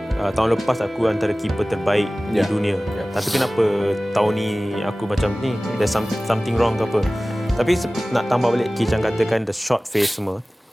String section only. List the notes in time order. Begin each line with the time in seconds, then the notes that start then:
Already playing: E2 E3 D4 G4
1.48 G2 D3 F4
5.18 A2 G3 C4 A4
8.87 A3 C4 G4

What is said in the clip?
uh, tahun lepas aku antara keeper terbaik yeah. di Yeah. dunia. Yep. Tapi kenapa tahun ni aku macam ni? There's some, something wrong ke apa? Tapi nak tambah balik Kishan katakan the short face semua.